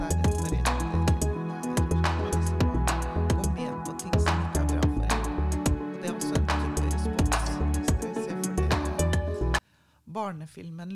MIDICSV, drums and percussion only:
0, 0, Header, 1, 2, 480
1, 0, Start_track
1, 0, Tempo, 555556
1, 90, Time_signature, 4, 2, 24, 8
1, 8282, End_track
2, 0, Start_track
2, 0, Title_t, "Drums"
2, 91, Note_on_c, 9, 42, 67
2, 177, Note_off_c, 9, 42, 0
2, 210, Note_on_c, 9, 36, 104
2, 211, Note_on_c, 9, 42, 22
2, 241, Note_off_c, 9, 42, 0
2, 241, Note_on_c, 9, 42, 25
2, 271, Note_off_c, 9, 42, 0
2, 271, Note_on_c, 9, 42, 29
2, 296, Note_off_c, 9, 36, 0
2, 301, Note_off_c, 9, 42, 0
2, 301, Note_on_c, 9, 42, 30
2, 331, Note_off_c, 9, 42, 0
2, 331, Note_on_c, 9, 42, 35
2, 361, Note_off_c, 9, 42, 0
2, 361, Note_on_c, 9, 42, 35
2, 391, Note_off_c, 9, 42, 0
2, 391, Note_on_c, 9, 42, 38
2, 420, Note_off_c, 9, 42, 0
2, 420, Note_on_c, 9, 42, 45
2, 507, Note_off_c, 9, 42, 0
2, 570, Note_on_c, 9, 39, 119
2, 570, Note_on_c, 9, 42, 77
2, 656, Note_off_c, 9, 39, 0
2, 656, Note_off_c, 9, 42, 0
2, 690, Note_on_c, 9, 42, 37
2, 776, Note_off_c, 9, 42, 0
2, 930, Note_on_c, 9, 36, 119
2, 930, Note_on_c, 9, 42, 47
2, 1016, Note_off_c, 9, 42, 0
2, 1017, Note_off_c, 9, 36, 0
2, 1050, Note_on_c, 9, 42, 77
2, 1137, Note_off_c, 9, 42, 0
2, 1411, Note_on_c, 9, 42, 34
2, 1497, Note_off_c, 9, 42, 0
2, 1530, Note_on_c, 9, 36, 101
2, 1531, Note_on_c, 9, 42, 71
2, 1617, Note_off_c, 9, 36, 0
2, 1617, Note_off_c, 9, 42, 0
2, 1651, Note_on_c, 9, 42, 36
2, 1737, Note_off_c, 9, 42, 0
2, 1769, Note_on_c, 9, 39, 113
2, 1856, Note_off_c, 9, 39, 0
2, 2010, Note_on_c, 9, 42, 69
2, 2096, Note_off_c, 9, 42, 0
2, 2130, Note_on_c, 9, 42, 44
2, 2217, Note_off_c, 9, 42, 0
2, 2250, Note_on_c, 9, 36, 108
2, 2337, Note_off_c, 9, 36, 0
2, 2490, Note_on_c, 9, 39, 118
2, 2490, Note_on_c, 9, 42, 80
2, 2576, Note_off_c, 9, 39, 0
2, 2576, Note_off_c, 9, 42, 0
2, 2610, Note_on_c, 9, 42, 35
2, 2696, Note_off_c, 9, 42, 0
2, 2849, Note_on_c, 9, 42, 46
2, 2850, Note_on_c, 9, 36, 108
2, 2936, Note_off_c, 9, 42, 0
2, 2937, Note_off_c, 9, 36, 0
2, 2970, Note_on_c, 9, 42, 75
2, 3056, Note_off_c, 9, 42, 0
2, 3330, Note_on_c, 9, 42, 34
2, 3417, Note_off_c, 9, 42, 0
2, 3451, Note_on_c, 9, 42, 71
2, 3537, Note_off_c, 9, 42, 0
2, 3570, Note_on_c, 9, 36, 109
2, 3657, Note_off_c, 9, 36, 0
2, 3690, Note_on_c, 9, 39, 113
2, 3777, Note_off_c, 9, 39, 0
2, 3930, Note_on_c, 9, 42, 74
2, 4016, Note_off_c, 9, 42, 0
2, 4050, Note_on_c, 9, 42, 48
2, 4137, Note_off_c, 9, 42, 0
2, 4170, Note_on_c, 9, 36, 103
2, 4256, Note_off_c, 9, 36, 0
2, 4409, Note_on_c, 9, 39, 112
2, 4409, Note_on_c, 9, 42, 77
2, 4496, Note_off_c, 9, 39, 0
2, 4496, Note_off_c, 9, 42, 0
2, 4529, Note_on_c, 9, 42, 37
2, 4615, Note_off_c, 9, 42, 0
2, 4769, Note_on_c, 9, 42, 48
2, 4855, Note_off_c, 9, 42, 0
2, 4888, Note_on_c, 9, 42, 72
2, 4890, Note_on_c, 9, 36, 111
2, 4974, Note_off_c, 9, 42, 0
2, 4976, Note_off_c, 9, 36, 0
2, 5249, Note_on_c, 9, 42, 33
2, 5335, Note_off_c, 9, 42, 0
2, 5369, Note_on_c, 9, 42, 75
2, 5455, Note_off_c, 9, 42, 0
2, 5489, Note_on_c, 9, 42, 36
2, 5490, Note_on_c, 9, 36, 101
2, 5575, Note_off_c, 9, 42, 0
2, 5576, Note_off_c, 9, 36, 0
2, 5609, Note_on_c, 9, 39, 114
2, 5696, Note_off_c, 9, 39, 0
2, 5849, Note_on_c, 9, 42, 77
2, 5935, Note_off_c, 9, 42, 0
2, 5968, Note_on_c, 9, 42, 49
2, 6055, Note_off_c, 9, 42, 0
2, 6209, Note_on_c, 9, 42, 32
2, 6210, Note_on_c, 9, 36, 108
2, 6269, Note_off_c, 9, 42, 0
2, 6269, Note_on_c, 9, 42, 27
2, 6297, Note_off_c, 9, 36, 0
2, 6329, Note_off_c, 9, 42, 0
2, 6329, Note_on_c, 9, 39, 119
2, 6329, Note_on_c, 9, 42, 86
2, 6389, Note_off_c, 9, 42, 0
2, 6389, Note_on_c, 9, 42, 19
2, 6415, Note_off_c, 9, 39, 0
2, 6448, Note_off_c, 9, 42, 0
2, 6448, Note_on_c, 9, 42, 38
2, 6535, Note_off_c, 9, 42, 0
2, 6688, Note_on_c, 9, 42, 51
2, 6775, Note_off_c, 9, 42, 0
2, 6808, Note_on_c, 9, 42, 76
2, 6810, Note_on_c, 9, 36, 104
2, 6895, Note_off_c, 9, 42, 0
2, 6897, Note_off_c, 9, 36, 0
2, 6929, Note_on_c, 9, 42, 36
2, 7015, Note_off_c, 9, 42, 0
2, 7289, Note_on_c, 9, 42, 79
2, 7375, Note_off_c, 9, 42, 0
2, 7409, Note_on_c, 9, 42, 39
2, 7496, Note_off_c, 9, 42, 0
2, 7529, Note_on_c, 9, 39, 114
2, 7530, Note_on_c, 9, 36, 117
2, 7615, Note_off_c, 9, 39, 0
2, 7617, Note_off_c, 9, 36, 0
2, 7649, Note_on_c, 9, 42, 36
2, 7735, Note_off_c, 9, 42, 0
2, 7769, Note_on_c, 9, 42, 76
2, 7856, Note_off_c, 9, 42, 0
2, 7890, Note_on_c, 9, 36, 103
2, 7890, Note_on_c, 9, 42, 52
2, 7890, Note_on_c, 9, 76, 50
2, 7976, Note_off_c, 9, 42, 0
2, 7976, Note_off_c, 9, 76, 0
2, 7977, Note_off_c, 9, 36, 0
2, 8249, Note_on_c, 9, 39, 121
2, 8249, Note_on_c, 9, 42, 80
2, 8249, Note_on_c, 9, 76, 85
2, 8282, Note_off_c, 9, 39, 0
2, 8282, Note_off_c, 9, 42, 0
2, 8282, Note_off_c, 9, 76, 0
2, 8282, End_track
0, 0, End_of_file